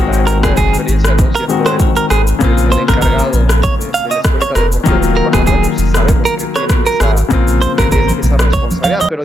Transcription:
Already playing: G#1 D#3 G#3 C4
0.00 F#4
0.13 shaker
0.27 A#4, shaker
0.43 F#1 G#4, kick, cross-stick, shaker
0.57 G#4, kick, shaker
0.74 shaker
0.88 G#1, shaker
1.04 cross-stick, shaker
1.19 kick, shaker
1.35 A#4, shaker
1.48 D#3 G#3 C4 F#4, shaker
1.66 C5, cross-stick, shaker
1.80 kick, shaker
1.96 A#4, shaker
2.10 G#1 G#4, cross-stick, shaker
2.27 shaker
2.39 A#1 C#3 A#3 C4, kick, shaker
2.44 F4
2.58 shaker
2.72 C5, shaker
2.88 G#1 A#4, kick, cross-stick, shaker
3.02 A#4, kick, shaker
3.19 shaker
3.33 A#1, shaker
3.49 cross-stick, shaker
3.63 C#5, kick, shaker
3.81 shaker
3.94 F5, shaker
4.11 D#5, shaker
4.24 kick, cross-stick, shaker
4.41 C#5, shaker
4.55 F1 A#4, cross-stick, shaker
4.72 shaker
4.83 D#1 D#3 F3 A#3, kick, shaker
4.88 F#3 F4
5.03 shaker
5.17 A#4
5.33 D#1 G#4, kick, cross-stick, shaker
5.47 G#4, kick, shaker
5.64 shaker
5.78 F1, shaker
5.94 cross-stick, shaker
6.08 kick, shaker
6.25 A#4, shaker
6.39 shaker
6.56 C#5, cross-stick, shaker
6.69 kick, cross-stick, shaker
6.86 A#4, shaker
7.00 G#1 G#4, cross-stick, shaker
7.17 shaker
7.28 A#1 C#3 A#3 C4, kick, low conga, shaker
7.33 F4
7.48 shaker
7.62 C5, high conga, shaker
7.78 G#1 A#4, kick, cross-stick, shaker
7.92 A#4, kick, shaker
8.09 high conga, shaker
8.23 A#1, low conga, shaker
8.39 cross-stick, shaker
8.53 C#5, kick, low conga, shaker
8.71 high conga, shaker
8.84 F5, high conga, shaker
9.01 D#5, high conga, shaker

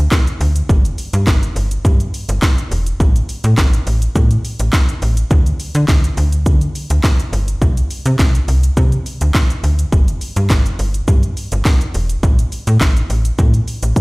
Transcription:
0.12 kick, snare, clap, shaker
0.27 closed hi-hat, shaker
0.41 D2, open hi-hat, shaker
0.56 closed hi-hat, shaker
0.69 G1, kick, shaker
0.85 closed hi-hat, shaker
0.98 open hi-hat, shaker
1.13 G2, closed hi-hat, shaker
1.27 G1, kick, snare, clap, shaker
1.43 closed hi-hat, shaker
1.56 G1, open hi-hat, shaker
1.71 closed hi-hat, shaker
1.85 G2, kick, shaker
2.00 closed hi-hat, shaker
2.14 open hi-hat, shaker
2.29 G1, closed hi-hat, shaker
2.42 kick, snare, clap, shaker
2.58 closed hi-hat, shaker
2.71 E1, open hi-hat, shaker
2.86 closed hi-hat, shaker
3.00 A1, kick, shaker
3.16 closed hi-hat, shaker
3.29 open hi-hat, shaker
3.44 A2, closed hi-hat, shaker
3.58 A1, kick, snare, clap, shaker
3.73 closed hi-hat, shaker
3.87 A1, open hi-hat, shaker
4.02 closed hi-hat, shaker
4.16 A2, kick, shaker
4.31 closed hi-hat, shaker
4.45 open hi-hat, shaker
4.59 A1, closed hi-hat, shaker
4.73 kick, snare, clap, shaker
4.89 closed hi-hat, shaker
5.02 A1, open hi-hat, shaker
5.17 closed hi-hat, shaker
5.31 D2, kick, shaker
5.46 closed hi-hat, shaker
5.60 open hi-hat, shaker
5.75 D3, closed hi-hat, shaker
5.88 D2, kick, snare, clap, shaker
6.04 closed hi-hat, shaker
6.17 D2, open hi-hat, shaker
6.32 closed hi-hat, shaker
6.46 D3, kick, shaker
6.61 closed hi-hat, shaker
6.75 open hi-hat, shaker
6.90 D2, closed hi-hat, shaker
7.04 kick, snare, clap, shaker
7.20 closed hi-hat, shaker
7.33 G1, open hi-hat, shaker
7.48 closed hi-hat, shaker
7.62 C2, kick, shaker
7.77 closed hi-hat, shaker
7.91 open hi-hat, shaker
8.06 C3, closed hi-hat, shaker
8.19 C2, kick, snare, clap, shaker
8.35 closed hi-hat, shaker
8.48 C2, open hi-hat, shaker
8.63 closed hi-hat, shaker
8.77 C3, kick, shaker
8.92 closed hi-hat, shaker
9.06 open hi-hat, shaker
9.21 D2, closed hi-hat, shaker
9.35 kick, snare, clap, shaker
9.50 closed hi-hat, shaker
9.64 D2, open hi-hat, shaker
9.79 closed hi-hat, shaker
9.92 G1, kick, shaker
10.08 closed hi-hat, shaker
10.21 open hi-hat, shaker
10.36 G2, closed hi-hat, shaker
10.50 G1, kick, snare, clap, shaker
10.66 closed hi-hat, shaker
10.79 G1, open hi-hat, shaker
10.94 closed hi-hat, shaker
11.08 G2, kick, shaker
11.23 closed hi-hat, shaker
11.37 open hi-hat, shaker
11.52 G1, closed hi-hat, shaker
11.65 kick, snare, clap, shaker
11.81 closed hi-hat, shaker
11.94 E1, open hi-hat, shaker
12.09 closed hi-hat, shaker
12.23 A1, kick, shaker
12.39 closed hi-hat, shaker
12.52 open hi-hat, shaker
12.67 A2, closed hi-hat, shaker
12.81 A1, kick, snare, clap, shaker
12.97 closed hi-hat, shaker
13.10 A1, open hi-hat, shaker
13.25 closed hi-hat, shaker
13.39 A2, kick, shaker
13.54 closed hi-hat, shaker
13.68 open hi-hat, shaker
13.83 A1, closed hi-hat, shaker
13.96 kick, high tom, shaker

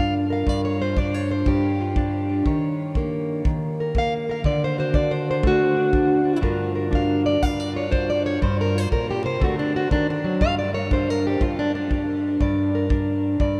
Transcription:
Already playing: G2 F4 F5
0.00 D4
0.30 A#4 F5
0.47 G2 D5, kick
0.65 C#5
0.82 F4 C5
0.97 D4 D5, kick
1.14 C#5
1.31 C5
1.46 G2 G4, kick
1.81 F4
1.96 D4, kick
2.29 F4
2.46 D#3 C#5, kick
2.95 A#3, kick
3.45 D#3, kick
3.80 A#4
3.95 A#3 F5, kick
4.29 A#4 F5
4.44 D3 D5, kick
4.64 C5
4.78 F#4 C5
4.93 D4 D5, kick
5.11 C5
5.31 C5
5.43 A3, kick
5.47 F#4
5.77 D4
5.93 D4, kick
6.25 D4
6.41 G2 D4 F4 A#4, kick
6.75 A#4
6.91 D4, kick
6.95 F5
7.26 D5
7.41 G2 F5, kick
7.60 D5
7.74 F4 C#5
7.91 D4 C5, kick
8.10 D5
8.26 C#5
8.42 G2 C5, kick
8.61 A#4
8.75 F4 C5
8.91 A#2 A#4, kick
9.11 G4
9.24 C3 C5
9.40 D3 A3 C4 F#4, kick
9.59 D4
9.76 F#4
9.91 D#3 D4, kick
10.24 F#3
10.41 G2 F5, kick
10.59 D5
10.74 A#4 C#5
10.91 D4 C5, kick
11.10 A#4
11.27 G4
11.40 G2 F4, kick
11.59 D4
11.75 D4
11.91 D4, kick
12.40 G2 D5, kick
12.75 A#4
12.90 D4, kick
13.40 G2 D5, kick

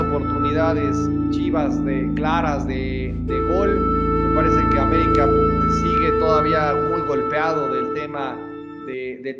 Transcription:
Already playing: A1 E2 D4 A4
3.28 A1 E2 E4 A4

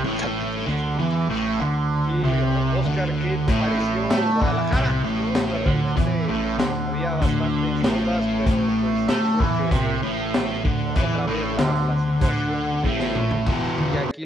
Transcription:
0.04 A1 A2
0.67 D2 D3
0.98 E2 E3
1.29 A1 A2
1.60 D2 D3
2.23 C2 C3
2.86 D2 D3
3.48 A1 A2, kick, closed hi-hat
4.10 A2 A3, snare, closed hi-hat
4.41 E2 E3, kick
4.72 C2 C3, kick, closed hi-hat
5.04 A1 A2
5.35 snare, closed hi-hat
5.66 D2 D3, kick
5.96 E2 E3, kick, closed hi-hat
6.28 A1 A2
6.58 D2 D3, snare, closed hi-hat
7.21 D2 D3, kick, closed hi-hat
7.83 A1 A2, snare, closed hi-hat
8.46 A1 A2, kick, closed hi-hat
9.08 A2 A3, snare, closed hi-hat
9.25 snare
9.40 E2 E3, kick
9.71 C2 C3, kick, closed hi-hat
10.02 A1 A2
10.34 snare, closed hi-hat
10.65 D2 D3, kick
10.96 E2 E3, kick, closed hi-hat
11.27 A1 A2
11.58 D2 D3, snare, closed hi-hat
11.74 snare
12.21 D2 D3, kick, closed hi-hat
12.84 A1 A2, kick
13.00 snare
13.15 mid tom
13.31 floor tom
13.46 E1 E2 B2 E3, kick, floor tom, crash
13.78 E1, mid tom
13.93 floor tom

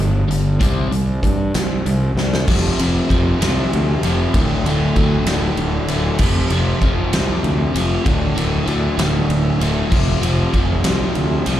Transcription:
Already playing: G1 G2 D3
0.28 G1 G2 D3, closed hi-hat
0.60 C2 C3 G3 C4, kick, closed hi-hat
0.91 C2 C3 G3, closed hi-hat
1.23 G2 C3 G3, kick, closed hi-hat
1.54 C2 C3 G3, snare, closed hi-hat
1.85 C2 C3 G3, closed hi-hat
2.15 C2, snare
2.19 C3 G3
2.34 snare
2.48 F1 F2 C3 F3, kick, crash
2.79 F1 F2 C3 F3, ride
3.09 F1 F2 C3 F3, kick, ride
3.40 C2 F2 C3 F3, snare, ride
3.73 D2, ride
4.03 F1 F2 C3 F3, ride
4.33 D1 D2 A2 D3, kick, ride
4.64 D1 D2 A2 D3, ride
4.96 D2 A2 D3, kick, ride
5.26 D1 D2 A2 D3, snare, ride
5.57 D1, ride
5.88 D1 D2 A2 D3, ride
6.19 F1 F2 C3 F3, kick, crash
6.50 F1 F2 C3 F3, ride
6.81 F1 F2 C3 F3, kick, ride
7.12 C2 F2 C3 F3, snare, ride
7.43 D2, ride
7.74 F1 F2 C3 F3, ride
8.04 D1 D2 A2 D3, kick, ride
8.35 D1 D2 A2 D3, ride
8.66 D2 A2 D3, ride
8.97 D1 D2 A2 D3, snare, ride
9.29 D1, ride
9.60 D1 D2 A2 D3, ride
9.90 F1 F2 C3 F3, kick, crash
10.21 F1 F2 C3 F3, ride
10.53 F1 F2 C3 F3, kick, ride
10.83 C2 F2 C3 F3, snare, ride
11.15 D2, ride
11.46 C2 F2 C3 F3, ride

